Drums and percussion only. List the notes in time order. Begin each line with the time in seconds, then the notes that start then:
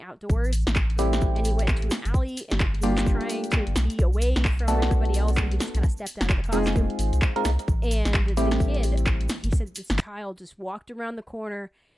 0.30 kick, cabasa
0.44 cabasa
0.53 open hi-hat, cabasa
0.67 snare, closed hi-hat, cabasa
0.76 kick, clap, cabasa
0.90 closed hi-hat
0.98 open hi-hat, cabasa
1.13 snare, closed hi-hat, cabasa
1.21 kick, cabasa
1.36 closed hi-hat
1.45 open hi-hat, cabasa
1.59 closed hi-hat, cabasa
1.68 kick, clap, cabasa
1.82 closed hi-hat
1.90 snare, open hi-hat, cabasa
2.05 closed hi-hat, cabasa
2.14 kick, cabasa
2.28 cabasa
2.37 open hi-hat, cabasa
2.50 snare, closed hi-hat, cabasa
2.60 kick, clap, cabasa
2.75 closed hi-hat
2.82 open hi-hat, cabasa
2.98 clap, snare, closed hi-hat, cabasa
3.06 kick, cabasa
3.21 closed hi-hat
3.30 open hi-hat, cabasa
3.44 closed hi-hat, cabasa
3.52 kick, clap, cabasa
3.67 closed hi-hat
3.76 snare, open hi-hat, cabasa
3.90 closed hi-hat, cabasa
3.99 kick, cabasa
4.13 cabasa
4.21 open hi-hat, cabasa
4.36 snare, closed hi-hat, cabasa
4.45 kick, clap, cabasa
4.59 closed hi-hat
4.68 open hi-hat, cabasa
4.82 snare, closed hi-hat, cabasa
4.91 kick, cabasa
5.05 closed hi-hat
5.14 open hi-hat, cabasa
5.28 closed hi-hat, cabasa
5.37 kick, clap, cabasa
5.51 closed hi-hat
5.60 snare, open hi-hat, cabasa
5.75 closed hi-hat, cabasa
5.83 kick, cabasa
5.97 cabasa
6.07 open hi-hat, cabasa
6.21 snare, closed hi-hat, cabasa
6.30 kick, clap, cabasa
6.44 closed hi-hat, cabasa
6.52 open hi-hat, cabasa
6.67 clap, snare, closed hi-hat, cabasa
6.76 kick, cabasa
6.90 closed hi-hat
6.99 open hi-hat, cabasa
7.13 closed hi-hat, cabasa
7.22 kick, clap, cabasa
7.36 closed hi-hat
7.45 snare, open hi-hat, cabasa
7.59 closed hi-hat, cabasa
7.68 kick, cabasa
7.83 cabasa
7.91 open hi-hat, cabasa
8.05 snare, closed hi-hat, cabasa
8.14 kick, clap, cabasa
8.28 closed hi-hat
8.37 open hi-hat, cabasa
8.51 snare, closed hi-hat, cabasa
8.60 kick, cabasa
8.74 closed hi-hat
8.83 open hi-hat, cabasa
8.97 closed hi-hat, cabasa
9.06 kick, clap, cabasa
9.21 closed hi-hat
9.29 snare, open hi-hat, cabasa
9.44 closed hi-hat, cabasa
9.52 kick, cabasa
9.67 cabasa
9.75 open hi-hat, cabasa
9.90 snare, closed hi-hat, cabasa